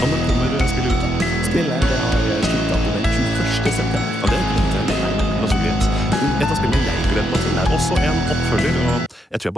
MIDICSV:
0, 0, Header, 1, 8, 480
1, 0, Start_track
1, 0, Key_signature, 4, "major"
1, 0, Tempo, 614754
1, 1423, Time_signature, 4, 2, 24, 8
1, 7076, End_track
2, 0, Start_track
2, 0, Title_t, "Glockenspiel"
2, 0, Program_c, 0, 9
2, 0, Note_on_c, 0, 100, 96
2, 223, Note_on_c, 0, 87, 85
2, 226, Note_off_c, 0, 100, 0
2, 700, Note_on_c, 0, 88, 83
2, 703, Note_off_c, 0, 87, 0
2, 937, Note_on_c, 0, 92, 92
2, 942, Note_off_c, 0, 88, 0
2, 1418, Note_on_c, 0, 90, 101
2, 1419, Note_off_c, 0, 92, 0
2, 1898, Note_on_c, 0, 100, 92
2, 1899, Note_off_c, 0, 90, 0
2, 2376, Note_on_c, 0, 92, 103
2, 2379, Note_off_c, 0, 100, 0
2, 2617, Note_on_c, 0, 90, 89
2, 2618, Note_off_c, 0, 92, 0
2, 3094, Note_on_c, 0, 88, 88
2, 3099, Note_off_c, 0, 90, 0
2, 3328, Note_on_c, 0, 87, 99
2, 3338, Note_off_c, 0, 88, 0
2, 3810, Note_on_c, 0, 100, 93
2, 3814, Note_off_c, 0, 87, 0
2, 4052, Note_on_c, 0, 87, 83
2, 4055, Note_off_c, 0, 100, 0
2, 4531, Note_on_c, 0, 88, 83
2, 4536, Note_off_c, 0, 87, 0
2, 4776, Note_off_c, 0, 88, 0
2, 4776, Note_on_c, 0, 90, 85
2, 5256, Note_on_c, 0, 92, 98
2, 5259, Note_off_c, 0, 90, 0
2, 5734, Note_on_c, 0, 88, 90
2, 5740, Note_off_c, 0, 92, 0
2, 6209, Note_on_c, 0, 92, 98
2, 6219, Note_off_c, 0, 88, 0
2, 6456, Note_on_c, 0, 90, 92
2, 6457, Note_off_c, 0, 92, 0
2, 6935, Note_on_c, 0, 88, 85
2, 6940, Note_off_c, 0, 90, 0
2, 7076, Note_off_c, 0, 88, 0
2, 7076, End_track
3, 0, Start_track
3, 0, Title_t, "Electric slide guitar"
3, 0, Program_c, 1, 29
3, 0, Note_on_c, 1, 75, 87
3, 475, Note_on_c, 1, 78, 98
3, 481, Note_off_c, 1, 75, 0
3, 917, Note_off_c, 1, 78, 0
3, 954, Note_on_c, 1, 76, 94
3, 1283, Note_off_c, 1, 76, 0
3, 1422, Note_on_c, 1, 73, 85
3, 1906, Note_on_c, 1, 75, 95
3, 1916, Note_off_c, 1, 73, 0
3, 2352, Note_off_c, 1, 75, 0
3, 2374, Note_on_c, 1, 76, 101
3, 2857, Note_off_c, 1, 76, 0
3, 2860, Note_on_c, 1, 78, 104
3, 3346, Note_on_c, 1, 80, 98
3, 3355, Note_off_c, 1, 78, 0
3, 3824, Note_on_c, 1, 75, 91
3, 3838, Note_off_c, 1, 80, 0
3, 4307, Note_on_c, 1, 78, 104
3, 4317, Note_off_c, 1, 75, 0
3, 4783, Note_off_c, 1, 78, 0
3, 4786, Note_on_c, 1, 80, 108
3, 5016, Note_off_c, 1, 80, 0
3, 5019, Note_on_c, 1, 81, 103
3, 5244, Note_off_c, 1, 81, 0
3, 5248, Note_on_c, 1, 83, 99
3, 5980, Note_off_c, 1, 83, 0
3, 5983, Note_on_c, 1, 80, 104
3, 6206, Note_off_c, 1, 80, 0
3, 6224, Note_on_c, 1, 78, 112
3, 6673, Note_off_c, 1, 78, 0
3, 6701, Note_on_c, 1, 76, 94
3, 7076, Note_off_c, 1, 76, 0
3, 7076, End_track
4, 0, Start_track
4, 0, Title_t, "Pedal steel guitar"
4, 0, Program_c, 2, 26
4, 0, Note_on_c, 2, 56, 68
4, 0, Note_on_c, 2, 66, 58
4, 0, Note_on_c, 2, 71, 75
4, 1390, Note_off_c, 2, 56, 0
4, 1398, Note_off_c, 2, 71, 0
4, 1423, Note_on_c, 2, 64, 63
4, 1427, Note_on_c, 2, 73, 80
4, 1430, Note_on_c, 2, 57, 68
4, 3322, Note_off_c, 2, 64, 0
4, 3323, Note_off_c, 2, 73, 0
4, 3325, Note_off_c, 2, 57, 0
4, 3340, Note_on_c, 2, 63, 60
4, 3344, Note_on_c, 2, 56, 71
4, 3344, Note_on_c, 2, 72, 74
4, 5230, Note_off_c, 2, 66, 0
4, 5243, Note_off_c, 2, 63, 0
4, 5243, Note_off_c, 2, 72, 0
4, 5258, Note_on_c, 2, 71, 73
4, 5261, Note_on_c, 2, 64, 63
4, 7076, Note_off_c, 2, 56, 0
4, 7076, Note_off_c, 2, 64, 0
4, 7076, Note_off_c, 2, 71, 0
4, 7076, End_track
5, 0, Start_track
5, 0, Title_t, "Overdriven electric guitar"
5, 0, Program_c, 3, 29
5, 0, Note_on_c, 3, 52, 99
5, 0, Note_on_c, 3, 56, 109
5, 0, Note_on_c, 3, 59, 106
5, 0, Note_on_c, 3, 64, 117
5, 1404, Note_off_c, 3, 52, 0
5, 1408, Note_off_c, 3, 56, 0
5, 1412, Note_on_c, 3, 45, 101
5, 1415, Note_off_c, 3, 59, 0
5, 1418, Note_off_c, 3, 64, 0
5, 1421, Note_on_c, 3, 52, 107
5, 1427, Note_on_c, 3, 57, 98
5, 1434, Note_on_c, 3, 61, 107
5, 1441, Note_on_c, 3, 64, 105
5, 3321, Note_off_c, 3, 45, 0
5, 3325, Note_off_c, 3, 52, 0
5, 3328, Note_off_c, 3, 57, 0
5, 3331, Note_on_c, 3, 44, 104
5, 3332, Note_off_c, 3, 61, 0
5, 3335, Note_off_c, 3, 64, 0
5, 3341, Note_on_c, 3, 51, 105
5, 3347, Note_on_c, 3, 54, 99
5, 3356, Note_on_c, 3, 60, 121
5, 3363, Note_on_c, 3, 66, 109
5, 5243, Note_off_c, 3, 44, 0
5, 5247, Note_off_c, 3, 51, 0
5, 5250, Note_off_c, 3, 54, 0
5, 5254, Note_on_c, 3, 52, 98
5, 5255, Note_off_c, 3, 60, 0
5, 5258, Note_off_c, 3, 66, 0
5, 5262, Note_on_c, 3, 56, 106
5, 5274, Note_on_c, 3, 59, 111
5, 5283, Note_on_c, 3, 64, 106
5, 7076, Note_off_c, 3, 52, 0
5, 7076, Note_off_c, 3, 56, 0
5, 7076, Note_off_c, 3, 59, 0
5, 7076, Note_off_c, 3, 64, 0
5, 7076, End_track
6, 0, Start_track
6, 0, Title_t, "Distorted electric guitar"
6, 0, Program_c, 4, 30
6, 0, Note_on_c, 4, 40, 98
6, 0, Note_on_c, 4, 47, 94
6, 1406, Note_off_c, 4, 40, 0
6, 1412, Note_off_c, 4, 47, 0
6, 3347, Note_on_c, 4, 56, 109
6, 5256, Note_on_c, 4, 40, 93
6, 5269, Note_on_c, 4, 47, 93
6, 5276, Note_off_c, 4, 56, 0
6, 7076, Note_off_c, 4, 40, 0
6, 7076, Note_off_c, 4, 47, 0
6, 7076, End_track
7, 0, Start_track
7, 0, Title_t, "Fingered electric bass"
7, 0, Program_c, 5, 33
7, 0, Note_on_c, 5, 28, 96
7, 358, Note_off_c, 5, 28, 0
7, 467, Note_on_c, 5, 28, 92
7, 1206, Note_off_c, 5, 28, 0
7, 1418, Note_on_c, 5, 33, 104
7, 1790, Note_off_c, 5, 33, 0
7, 1900, Note_on_c, 5, 33, 106
7, 2271, Note_off_c, 5, 33, 0
7, 2378, Note_on_c, 5, 33, 95
7, 3121, Note_off_c, 5, 33, 0
7, 3336, Note_on_c, 5, 32, 95
7, 3709, Note_off_c, 5, 32, 0
7, 3820, Note_on_c, 5, 32, 98
7, 4192, Note_off_c, 5, 32, 0
7, 4297, Note_on_c, 5, 32, 94
7, 4763, Note_off_c, 5, 32, 0
7, 4895, Note_on_c, 5, 36, 83
7, 5006, Note_off_c, 5, 36, 0
7, 5018, Note_on_c, 5, 32, 81
7, 5128, Note_off_c, 5, 32, 0
7, 5136, Note_on_c, 5, 30, 88
7, 5247, Note_off_c, 5, 30, 0
7, 5257, Note_on_c, 5, 28, 98
7, 5631, Note_off_c, 5, 28, 0
7, 5741, Note_on_c, 5, 28, 107
7, 6113, Note_off_c, 5, 28, 0
7, 6219, Note_on_c, 5, 28, 94
7, 6963, Note_off_c, 5, 28, 0
7, 7076, End_track
8, 0, Start_track
8, 0, Title_t, "Drums"
8, 227, Note_on_c, 9, 36, 90
8, 228, Note_on_c, 9, 49, 72
8, 305, Note_off_c, 9, 36, 0
8, 306, Note_off_c, 9, 49, 0
8, 463, Note_on_c, 9, 49, 89
8, 465, Note_on_c, 9, 36, 113
8, 541, Note_off_c, 9, 49, 0
8, 543, Note_off_c, 9, 36, 0
8, 704, Note_on_c, 9, 36, 82
8, 705, Note_on_c, 9, 49, 69
8, 782, Note_off_c, 9, 36, 0
8, 783, Note_off_c, 9, 49, 0
8, 938, Note_on_c, 9, 38, 115
8, 938, Note_on_c, 9, 49, 89
8, 1016, Note_off_c, 9, 38, 0
8, 1016, Note_off_c, 9, 49, 0
8, 1179, Note_on_c, 9, 49, 71
8, 1257, Note_off_c, 9, 49, 0
8, 1418, Note_on_c, 9, 49, 94
8, 1420, Note_on_c, 9, 36, 110
8, 1496, Note_off_c, 9, 49, 0
8, 1498, Note_off_c, 9, 36, 0
8, 1654, Note_on_c, 9, 49, 75
8, 1658, Note_on_c, 9, 36, 93
8, 1732, Note_off_c, 9, 49, 0
8, 1736, Note_off_c, 9, 36, 0
8, 1894, Note_on_c, 9, 38, 117
8, 1894, Note_on_c, 9, 49, 103
8, 1973, Note_off_c, 9, 38, 0
8, 1973, Note_off_c, 9, 49, 0
8, 2138, Note_on_c, 9, 36, 85
8, 2140, Note_on_c, 9, 49, 71
8, 2216, Note_off_c, 9, 36, 0
8, 2218, Note_off_c, 9, 49, 0
8, 2375, Note_on_c, 9, 49, 94
8, 2377, Note_on_c, 9, 36, 105
8, 2453, Note_off_c, 9, 49, 0
8, 2455, Note_off_c, 9, 36, 0
8, 2617, Note_on_c, 9, 49, 68
8, 2695, Note_off_c, 9, 49, 0
8, 2854, Note_on_c, 9, 38, 112
8, 2854, Note_on_c, 9, 49, 88
8, 2932, Note_off_c, 9, 38, 0
8, 2932, Note_off_c, 9, 49, 0
8, 3097, Note_on_c, 9, 49, 66
8, 3175, Note_off_c, 9, 49, 0
8, 3335, Note_on_c, 9, 49, 86
8, 3337, Note_on_c, 9, 36, 119
8, 3413, Note_off_c, 9, 49, 0
8, 3415, Note_off_c, 9, 36, 0
8, 3573, Note_on_c, 9, 38, 37
8, 3573, Note_on_c, 9, 49, 65
8, 3575, Note_on_c, 9, 36, 93
8, 3651, Note_off_c, 9, 38, 0
8, 3651, Note_off_c, 9, 49, 0
8, 3653, Note_off_c, 9, 36, 0
8, 3812, Note_on_c, 9, 38, 127
8, 3812, Note_on_c, 9, 49, 84
8, 3890, Note_off_c, 9, 38, 0
8, 3890, Note_off_c, 9, 49, 0
8, 4054, Note_on_c, 9, 49, 62
8, 4056, Note_on_c, 9, 36, 84
8, 4132, Note_off_c, 9, 49, 0
8, 4134, Note_off_c, 9, 36, 0
8, 4297, Note_on_c, 9, 36, 105
8, 4297, Note_on_c, 9, 49, 86
8, 4375, Note_off_c, 9, 36, 0
8, 4375, Note_off_c, 9, 49, 0
8, 4537, Note_on_c, 9, 36, 85
8, 4539, Note_on_c, 9, 49, 69
8, 4615, Note_off_c, 9, 36, 0
8, 4617, Note_off_c, 9, 49, 0
8, 4777, Note_on_c, 9, 38, 113
8, 4777, Note_on_c, 9, 49, 84
8, 4856, Note_off_c, 9, 38, 0
8, 4856, Note_off_c, 9, 49, 0
8, 5018, Note_on_c, 9, 49, 69
8, 5096, Note_off_c, 9, 49, 0
8, 5256, Note_on_c, 9, 49, 95
8, 5257, Note_on_c, 9, 36, 115
8, 5334, Note_off_c, 9, 49, 0
8, 5335, Note_off_c, 9, 36, 0
8, 5496, Note_on_c, 9, 38, 35
8, 5496, Note_on_c, 9, 49, 73
8, 5497, Note_on_c, 9, 36, 95
8, 5574, Note_off_c, 9, 38, 0
8, 5574, Note_off_c, 9, 49, 0
8, 5575, Note_off_c, 9, 36, 0
8, 5737, Note_on_c, 9, 38, 122
8, 5737, Note_on_c, 9, 49, 93
8, 5816, Note_off_c, 9, 38, 0
8, 5816, Note_off_c, 9, 49, 0
8, 5978, Note_on_c, 9, 36, 83
8, 5980, Note_on_c, 9, 49, 74
8, 6056, Note_off_c, 9, 36, 0
8, 6058, Note_off_c, 9, 49, 0
8, 6215, Note_on_c, 9, 49, 86
8, 6218, Note_on_c, 9, 36, 118
8, 6293, Note_off_c, 9, 49, 0
8, 6296, Note_off_c, 9, 36, 0
8, 6461, Note_on_c, 9, 49, 77
8, 6539, Note_off_c, 9, 49, 0
8, 6706, Note_on_c, 9, 38, 110
8, 6706, Note_on_c, 9, 49, 91
8, 6784, Note_off_c, 9, 38, 0
8, 6784, Note_off_c, 9, 49, 0
8, 6941, Note_on_c, 9, 49, 66
8, 7019, Note_off_c, 9, 49, 0
8, 7076, End_track
0, 0, End_of_file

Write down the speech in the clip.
Og når kommer spillet ut, da? Spillet det har slippdato den 21. september. Og det er jo ikke lenge til heller. Nei, nei, nei. Det er så greit. Et av spillene jeg gleder meg til, er også en oppfølger, og jeg tror jeg